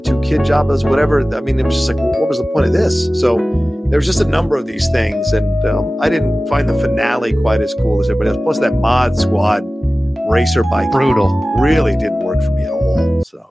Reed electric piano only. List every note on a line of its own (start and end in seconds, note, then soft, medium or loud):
0.00 0.05 B3 medium
0.00 0.06 D#4 medium
0.00 0.07 F#4 medium
0.00 0.07 A4 medium
0.00 0.08 C#5 medium
0.05 0.38 B3 medium
0.05 0.38 D#4 medium
0.05 0.37 F#4 medium
0.05 0.39 A4 medium
0.05 0.39 C#5 medium
0.37 0.80 A3 medium
0.37 0.80 E4 medium
0.37 0.80 F#4 medium
0.37 0.81 G#4 medium
0.37 0.81 C#5 loud
0.84 1.55 A3 medium
0.84 1.55 E4 medium
0.84 1.55 F#4 medium
0.84 1.56 G#4 medium
0.84 1.56 C#5 loud
1.62 2.47 B3 medium
1.62 2.48 D#4 medium
1.62 2.48 E4 medium
1.62 2.48 G#4 medium
1.62 2.49 C#5 loud
2.57 3.28 G#3 medium
2.57 3.28 D#4 medium
2.57 3.29 E4 medium
2.57 3.29 F#4 medium
2.57 3.29 B4 medium
3.36 4.07 G#3 medium
3.36 4.07 D#4 medium
3.36 4.08 E4 medium
3.36 4.08 F#4 medium
3.36 4.08 B4 loud
4.15 5.28 A3 medium
4.15 5.28 C#4 medium
4.15 5.28 E4 medium
4.15 5.29 F#4 medium
4.15 5.29 C#5 medium
5.71 6.01 A3 medium
5.71 6.01 C#4 medium
5.71 6.01 E4 medium
5.71 6.02 F#4 medium
5.71 6.02 A4 medium
6.03 6.60 A3 medium
6.03 6.61 C#4 medium
6.03 6.61 E4 medium
6.03 6.61 F#4 medium
6.03 6.62 G#4 medium
6.66 7.79 A3 medium
6.66 7.79 C#4 medium
6.66 7.80 E4 medium
6.66 7.80 F#4 medium
6.66 6.75 A#4 medium
6.75 7.84 B4 medium
8.24 8.53 A3 medium
8.24 8.53 C#4 medium
8.24 8.53 E4 medium
8.24 8.54 F#4 medium
8.24 8.54 C#5 medium
8.55 9.12 A3 medium
8.55 9.12 C#4 medium
8.55 9.12 E4 medium
8.55 9.13 F#4 medium
8.55 9.13 B4 medium
9.18 10.30 A3 medium
9.18 10.31 C#4 medium
9.18 10.31 E4 medium
9.18 10.31 F#4 medium
9.18 10.32 C#5 medium
10.75 11.04 A3 medium
10.75 11.04 C#4 medium
10.75 11.05 E4 medium
10.75 11.05 F#4 medium
10.75 11.05 B4 medium
11.07 11.63 A3 medium
11.07 11.64 C#4 medium
11.07 11.64 E4 medium
11.07 11.64 F#4 medium
11.07 11.65 C#5 medium
11.69 12.82 A3 medium
11.69 12.82 C#4 medium
11.69 12.83 E4 medium
11.69 12.83 F#4 medium
11.69 12.83 B4 medium
12.95 13.23 G#3 medium
12.95 13.23 B3 medium
12.95 13.23 D#4 medium
12.95 13.23 E4 medium
12.95 13.23 B4 medium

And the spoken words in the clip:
two kid Jabbas, whatever. I mean, it was just like, well, what was the point of this? So there was just a number of these things, and um, I didn't find the finale quite as cool as everybody else. Plus, that Mod Squad racer bike Brutal. really didn't work for me at all. So